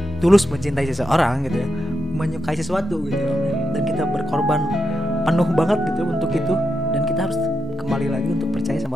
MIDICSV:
0, 0, Header, 1, 4, 480
1, 0, Start_track
1, 0, Tempo, 796813
1, 1878, Time_signature, 4, 2, 24, 8
1, 5335, End_track
2, 0, Start_track
2, 0, Title_t, "Soft synth lead"
2, 0, Program_c, 0, 80
2, 1884, Note_on_c, 0, 73, 80
2, 2127, Note_on_c, 0, 76, 79
2, 2136, Note_off_c, 0, 73, 0
2, 2373, Note_on_c, 0, 78, 84
2, 2382, Note_off_c, 0, 76, 0
2, 2604, Note_off_c, 0, 78, 0
2, 2608, Note_on_c, 0, 80, 91
2, 2851, Note_on_c, 0, 76, 92
2, 2860, Note_off_c, 0, 80, 0
2, 3332, Note_on_c, 0, 78, 98
2, 3341, Note_off_c, 0, 76, 0
2, 3692, Note_on_c, 0, 76, 98
2, 3701, Note_off_c, 0, 78, 0
2, 5116, Note_off_c, 0, 76, 0
2, 5335, End_track
3, 0, Start_track
3, 0, Title_t, "Nylon-string guitar"
3, 0, Program_c, 1, 24
3, 0, Note_on_c, 1, 52, 60
3, 0, Note_on_c, 1, 59, 63
3, 0, Note_on_c, 1, 63, 59
3, 0, Note_on_c, 1, 68, 64
3, 896, Note_off_c, 1, 52, 0
3, 899, Note_on_c, 1, 52, 59
3, 906, Note_off_c, 1, 59, 0
3, 906, Note_off_c, 1, 63, 0
3, 908, Note_on_c, 1, 59, 63
3, 914, Note_on_c, 1, 63, 65
3, 919, Note_off_c, 1, 68, 0
3, 922, Note_on_c, 1, 68, 78
3, 1872, Note_off_c, 1, 52, 0
3, 1872, Note_on_c, 1, 49, 59
3, 1875, Note_off_c, 1, 59, 0
3, 1875, Note_on_c, 1, 52, 65
3, 1877, Note_on_c, 1, 59, 60
3, 1878, Note_off_c, 1, 63, 0
3, 1881, Note_off_c, 1, 68, 0
3, 1881, Note_on_c, 1, 61, 60
3, 1883, Note_on_c, 1, 68, 62
3, 2353, Note_off_c, 1, 52, 0
3, 2353, Note_off_c, 1, 59, 0
3, 2355, Note_on_c, 1, 52, 44
3, 2358, Note_off_c, 1, 49, 0
3, 2360, Note_on_c, 1, 59, 43
3, 2362, Note_off_c, 1, 68, 0
3, 2363, Note_off_c, 1, 61, 0
3, 2365, Note_on_c, 1, 61, 43
3, 2369, Note_on_c, 1, 68, 45
3, 2831, Note_on_c, 1, 49, 62
3, 2836, Note_off_c, 1, 52, 0
3, 2837, Note_off_c, 1, 59, 0
3, 2839, Note_on_c, 1, 52, 66
3, 2845, Note_off_c, 1, 68, 0
3, 2845, Note_on_c, 1, 59, 60
3, 2846, Note_off_c, 1, 61, 0
3, 2849, Note_on_c, 1, 61, 62
3, 2855, Note_on_c, 1, 68, 66
3, 3785, Note_off_c, 1, 49, 0
3, 3792, Note_on_c, 1, 49, 55
3, 3796, Note_off_c, 1, 52, 0
3, 3799, Note_on_c, 1, 52, 63
3, 3803, Note_off_c, 1, 59, 0
3, 3806, Note_on_c, 1, 57, 60
3, 3808, Note_off_c, 1, 61, 0
3, 3808, Note_off_c, 1, 68, 0
3, 3810, Note_on_c, 1, 61, 65
3, 3816, Note_on_c, 1, 69, 63
3, 4736, Note_off_c, 1, 49, 0
3, 4744, Note_on_c, 1, 49, 77
3, 4749, Note_off_c, 1, 52, 0
3, 4750, Note_off_c, 1, 57, 0
3, 4752, Note_on_c, 1, 52, 83
3, 4757, Note_on_c, 1, 57, 80
3, 4760, Note_off_c, 1, 69, 0
3, 4761, Note_off_c, 1, 61, 0
3, 4763, Note_on_c, 1, 61, 83
3, 4768, Note_on_c, 1, 69, 79
3, 5335, Note_off_c, 1, 49, 0
3, 5335, Note_off_c, 1, 52, 0
3, 5335, Note_off_c, 1, 57, 0
3, 5335, Note_off_c, 1, 61, 0
3, 5335, Note_off_c, 1, 69, 0
3, 5335, End_track
4, 0, Start_track
4, 0, Title_t, "Tine electric piano"
4, 0, Program_c, 2, 4
4, 0, Note_on_c, 2, 40, 48
4, 44, Control_c, 2, 64, 127
4, 188, Note_on_c, 2, 47, 41
4, 424, Note_on_c, 2, 51, 40
4, 902, Note_on_c, 2, 56, 44
4, 1126, Note_off_c, 2, 47, 0
4, 1146, Note_on_c, 2, 59, 42
4, 1368, Note_off_c, 2, 51, 0
4, 1625, Note_off_c, 2, 56, 0
4, 1632, Note_on_c, 2, 56, 41
4, 1854, Note_off_c, 2, 40, 0
4, 1855, Note_off_c, 2, 59, 0
4, 1869, Note_off_c, 2, 56, 0
4, 1873, Note_on_c, 2, 49, 50
4, 1887, Control_c, 2, 64, 0
4, 1979, Control_c, 2, 64, 127
4, 1997, Note_on_c, 2, 56, 43
4, 2123, Note_on_c, 2, 59, 41
4, 2234, Note_off_c, 2, 56, 0
4, 2242, Note_on_c, 2, 56, 35
4, 2359, Note_on_c, 2, 64, 44
4, 2481, Note_on_c, 2, 68, 44
4, 2593, Note_off_c, 2, 59, 0
4, 2600, Note_on_c, 2, 59, 39
4, 2709, Note_off_c, 2, 68, 0
4, 2717, Note_on_c, 2, 68, 47
4, 2829, Note_off_c, 2, 56, 0
4, 2836, Note_on_c, 2, 56, 53
4, 2954, Note_on_c, 2, 71, 43
4, 3066, Note_off_c, 2, 59, 0
4, 3074, Note_on_c, 2, 59, 46
4, 3188, Note_off_c, 2, 56, 0
4, 3195, Note_on_c, 2, 56, 43
4, 3295, Note_off_c, 2, 64, 0
4, 3315, Note_on_c, 2, 64, 49
4, 3430, Note_off_c, 2, 68, 0
4, 3437, Note_on_c, 2, 68, 49
4, 3550, Note_off_c, 2, 59, 0
4, 3557, Note_on_c, 2, 59, 44
4, 3669, Note_off_c, 2, 68, 0
4, 3676, Note_on_c, 2, 68, 46
4, 3774, Note_off_c, 2, 49, 0
4, 3774, Note_off_c, 2, 71, 0
4, 3780, Note_off_c, 2, 56, 0
4, 3783, Note_off_c, 2, 64, 0
4, 3791, Note_off_c, 2, 59, 0
4, 3794, Note_on_c, 2, 49, 51
4, 3795, Note_off_c, 2, 68, 0
4, 3809, Control_c, 2, 64, 0
4, 3907, Control_c, 2, 64, 127
4, 3915, Note_on_c, 2, 57, 46
4, 4034, Note_on_c, 2, 61, 46
4, 4150, Note_off_c, 2, 57, 0
4, 4158, Note_on_c, 2, 57, 39
4, 4276, Note_on_c, 2, 64, 50
4, 4397, Note_on_c, 2, 69, 45
4, 4508, Note_off_c, 2, 61, 0
4, 4515, Note_on_c, 2, 61, 41
4, 4628, Note_off_c, 2, 69, 0
4, 4635, Note_on_c, 2, 69, 45
4, 4747, Note_off_c, 2, 57, 0
4, 4754, Note_on_c, 2, 57, 55
4, 4872, Note_on_c, 2, 73, 44
4, 4985, Note_off_c, 2, 61, 0
4, 4992, Note_on_c, 2, 61, 45
4, 5107, Note_off_c, 2, 57, 0
4, 5114, Note_on_c, 2, 57, 44
4, 5206, Note_off_c, 2, 64, 0
4, 5224, Note_off_c, 2, 73, 0
4, 5231, Note_on_c, 2, 73, 63
4, 5232, Note_on_c, 2, 64, 48
4, 5335, Note_off_c, 2, 49, 0
4, 5335, Note_off_c, 2, 57, 0
4, 5335, Note_off_c, 2, 61, 0
4, 5335, Note_off_c, 2, 64, 0
4, 5335, Note_off_c, 2, 69, 0
4, 5335, Note_off_c, 2, 73, 0
4, 5335, End_track
0, 0, End_of_file